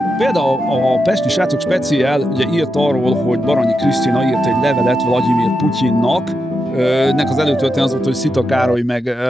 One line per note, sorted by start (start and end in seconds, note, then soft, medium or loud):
0.00 0.17 D3 medium
0.00 0.22 G5 medium
0.05 0.55 F3 medium
0.05 0.55 A3 medium
0.05 0.56 D4 medium
0.20 0.71 B2 medium
0.20 0.58 A5 medium
0.58 0.82 F3 medium
0.58 0.82 A3 medium
0.58 0.82 D4 medium
0.58 0.72 F5 medium
0.73 1.25 B2 medium
0.73 1.14 E5 medium
0.88 1.24 F3 medium
0.88 1.24 A3 medium
0.88 1.24 D4 medium
1.13 2.08 D5 medium
1.27 1.79 E3 medium
1.27 1.53 B3 medium
1.27 1.53 D4 medium
1.27 1.53 G#4 medium
1.66 1.89 B3 medium
1.66 1.90 D4 medium
1.66 1.90 G#4 medium
1.82 2.33 B2 medium
1.97 2.19 B3 medium
1.97 2.19 D4 medium
1.97 2.19 G#4 medium
2.21 2.71 G3 medium
2.21 2.71 C4 medium
2.21 2.71 E4 medium
2.36 2.87 A2 medium
2.74 2.97 G3 medium
2.74 2.98 C4 medium
2.74 2.98 E4 medium
2.89 3.40 E3 medium
3.03 3.39 G3 medium
3.03 3.39 C4 medium
3.03 3.39 E4 medium
3.14 3.21 D5 medium
3.42 3.94 A2 medium
3.42 3.68 G3 medium
3.42 3.68 C4 medium
3.42 3.69 E4 medium
3.42 3.79 E5 medium
3.80 4.05 G3 medium
3.80 4.05 C4 medium
3.80 4.05 E4 medium
3.80 4.32 G5 medium
3.96 4.48 E3 medium
4.11 4.33 G3 medium
4.11 4.34 C4 medium
4.11 4.34 E4 medium
4.33 4.45 G3 medium
4.33 4.45 C4 medium
4.33 4.46 E4 medium
4.33 6.06 A5 loud
4.51 5.02 A2 medium
4.51 4.67 G3 medium
4.51 4.67 C4 medium
4.51 4.67 E4 medium
4.77 5.03 G3 medium
4.77 5.03 C4 medium
4.77 5.03 E4 medium
5.05 5.56 E3 medium
5.19 5.41 G3 medium
5.19 5.41 C4 medium
5.19 5.42 E4 medium
5.43 5.53 G3 medium
5.43 5.53 C4 medium
5.43 5.53 E4 medium
5.59 6.10 A2 medium
5.59 5.75 G3 medium
5.59 5.75 C4 medium
5.59 5.75 E4 medium
5.84 6.21 G3 medium
5.84 6.21 C4 medium
5.84 6.21 E4 medium
6.12 6.63 E3 medium
6.26 6.49 G3 soft
6.26 6.49 C4 medium
6.26 6.49 E4 medium
6.50 6.88 G3 medium
6.50 6.88 B3 medium
6.50 6.88 E4 medium
6.66 7.17 C3 medium
6.80 6.94 D5 medium
6.92 7.06 E5 medium
7.04 7.42 G3 medium
7.04 7.42 B3 medium
7.04 7.42 E4 medium
7.04 7.21 F#5 medium
7.20 7.71 G2 medium
7.20 7.35 G5 medium
7.34 7.47 F5 medium
7.45 7.69 G3 medium
7.45 7.69 B3 medium
7.45 7.69 E4 medium
7.45 7.60 D5 medium
7.59 7.76 C5 medium
7.73 8.25 C3 medium
7.73 7.96 G3 medium
7.73 7.96 B3 medium
7.73 7.97 E4 medium
7.73 7.88 B4 medium
7.89 7.97 G4 medium
7.99 8.36 G3 medium
7.99 8.36 B3 medium
7.99 8.36 E4 medium
8.27 8.77 G2 medium
8.42 8.77 G3 medium
8.42 8.77 B3 medium
8.42 8.77 E4 medium
8.54 8.77 D5 medium